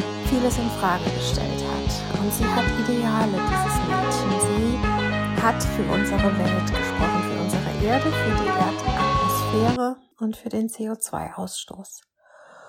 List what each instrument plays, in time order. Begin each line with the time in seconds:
Already playing: picked electric bass G#2, distorted electric guitar G#3 G#4, sitar G#3, string section G#4 G#5
0.25 picked electric bass C#2, distorted electric guitar C#3 C#4, kick
0.51 picked electric bass G#1, distorted electric guitar G#2 G#3, kick, open hi-hat
1.04 picked electric bass B1, distorted electric guitar B2 B3, snare, open hi-hat
1.33 picked electric bass C#2, distorted electric guitar C#3 C#4, kick
1.60 open hi-hat
1.86 picked electric bass G#1, distorted electric guitar G#2 G#3, kick
2.14 snare, open hi-hat
2.28 snare
2.40 picked electric bass F#2, distorted electric guitar F#3 F#4, sitar G#4, kick
2.57 sitar B4
2.67 picked electric bass D2, distorted electric guitar D3 D4, kick, open hi-hat
3.20 snare, open hi-hat
3.37 sitar G#4
3.48 picked electric bass C#2, distorted electric guitar C#3 C#4, sitar F#4, kick
3.65 sitar G#4
3.74 picked electric bass B1, distorted electric guitar B2 B3, kick, open hi-hat
3.89 sitar F#4
4.01 sitar C4 G#4
4.29 picked electric bass G#2, distorted electric guitar G#3 G#4, snare
4.43 high tom
4.57 mid tom
4.70 floor tom
4.83 picked electric bass G#1, distorted electric guitar G#2 G#3, sitar G#4, kick, open hi-hat
4.98 sitar B4
5.12 sitar D#5
5.36 picked electric bass B1, distorted electric guitar B2 B3, snare, open hi-hat
5.63 picked electric bass C#2, distorted electric guitar C#3 C#4, kick
5.90 sitar B4, open hi-hat
6.17 picked electric bass G#1, distorted electric guitar G#2 G#3, sitar D#5, kick
6.45 sitar D#5, snare, open hi-hat
6.59 snare
6.72 picked electric bass F#2, distorted electric guitar F#3 F#4, sitar B4, kick
6.98 picked electric bass G#2, distorted electric guitar G#3 G#4, kick, open hi-hat
7.02 sitar G#4
7.52 picked electric bass D2, distorted electric guitar D3 D4, snare, open hi-hat
7.80 picked electric bass G#1, distorted electric guitar G#2 G#3, kick
7.92 sitar D#5
8.06 open hi-hat
8.12 sitar B4
8.29 sitar G#4
8.34 picked electric bass G#2, distorted electric guitar G#3 G#4, kick
8.46 sitar F#4
8.60 snare, open hi-hat
8.65 sitar D#4
8.84 sitar B3
8.88 picked electric bass C#2, distorted electric guitar C#3 C#4, kick
8.99 sitar G#3 C4
9.15 picked electric bass G#1, distorted electric guitar G#2 G#3, kick, open hi-hat
9.67 picked electric bass B1, distorted electric guitar B2 B3, snare, open hi-hat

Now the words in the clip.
vieles in Frage gestellt hat. Und sie hat Ideale, dieses Mädchen. Sie hat für unsere Welt gesprochen, für unsere Erde, für die Erdatmosphäre und für den CO2-Ausstoß.